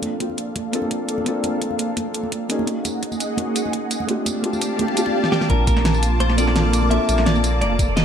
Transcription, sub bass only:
0.00 1.34 A#1 medium
1.44 2.48 A#1 loud
2.50 2.66 F#1 loud
2.67 4.07 F#1 loud
4.26 4.81 F1 loud
4.79 5.15 C2 medium
5.50 6.99 A#1 loud
7.09 7.63 A#1 loud
7.62 8.04 F1 medium

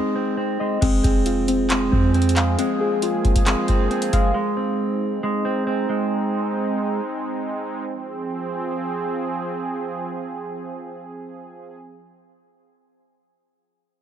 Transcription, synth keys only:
0.00 0.81 C4 medium
0.00 0.82 D#4 medium
0.00 0.60 G#4 medium
0.00 0.16 D#5 medium
0.60 0.82 D#5 medium
0.82 1.47 C4 loud
1.04 2.36 G#4 medium
1.26 2.58 F4 medium
1.48 1.69 C4 medium
1.71 2.57 C4 medium
2.37 3.69 F5 medium
2.58 3.24 C4 medium
2.81 4.13 G#4 medium
3.03 4.35 F4 medium
3.25 3.46 C4 medium
3.47 4.35 C4 medium
4.13 4.35 F5 medium

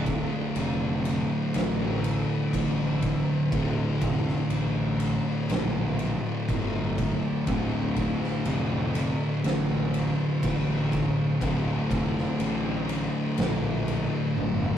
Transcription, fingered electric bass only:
0.00 0.24 D1 medium
0.56 1.23 F1 loud
1.55 2.22 A1 medium
2.54 3.20 A1 medium
3.52 3.86 D1 medium
4.02 4.35 F1 medium
4.50 5.17 A1 loud
5.49 6.16 A#1 loud
6.48 7.15 G1 medium
7.47 8.14 D1 loud
8.45 9.12 F1 loud
9.44 10.11 A1 loud
10.43 11.09 A1 medium
11.41 11.75 D1 medium
11.90 12.24 F1 medium
12.39 13.06 A1 loud
13.38 14.05 A#1 loud
14.37 14.77 G1 medium

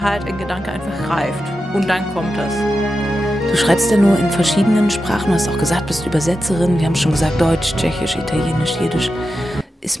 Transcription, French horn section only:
0.00 0.16 F4 medium
0.19 0.78 C4 medium
0.79 0.99 C#4 medium
0.98 1.38 D#4 loud
1.38 1.59 F4 medium
1.59 1.98 F#4 loud
2.00 2.19 F#4 loud
2.19 3.38 G#4 loud
3.39 3.99 A#4 loud
4.01 4.41 F4 loud
4.41 4.62 D#4 loud
4.62 5.03 F4 loud
5.02 5.23 F#4 loud
5.24 5.65 G#4 loud
5.67 5.76 F4 medium
5.87 6.48 A#3 medium
6.50 6.89 G#4 medium
6.91 7.12 A#4 medium
7.12 7.53 B4 loud
7.52 7.73 E5 loud
7.73 8.13 C#5 medium
8.14 8.31 B4 medium
8.32 8.73 B4 loud
8.74 8.95 G#4 loud
8.95 9.36 F#4 medium
9.35 9.54 G#4 loud
9.56 9.61 G#4 loud

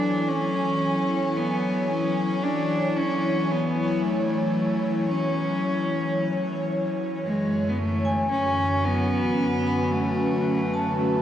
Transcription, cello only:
0.00 0.30 D4 medium
0.29 1.38 C#4 medium
1.37 1.91 B3 medium
1.90 2.45 C#4 medium
2.43 2.98 D4 medium
2.97 3.52 C#4 medium
3.50 4.05 B3 medium
4.03 5.09 A3 medium
5.09 6.65 C#4 medium
7.26 7.71 G#3 medium
7.69 7.80 B3 medium
7.78 8.30 A3 medium
8.31 8.86 C#4 medium
8.84 9.93 B3 loud
9.91 10.96 A3 medium
10.97 11.21 A3 medium

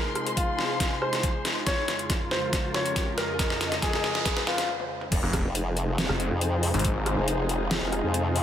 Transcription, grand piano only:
0.00 0.29 A#4 medium
0.37 0.93 F4 medium
1.02 1.58 C5 medium
1.66 2.23 C#5 medium
2.31 2.67 C5 medium
2.74 3.11 C#5 medium
3.18 3.74 A#4 medium
3.82 4.39 G#4 medium
4.47 4.69 F4 medium

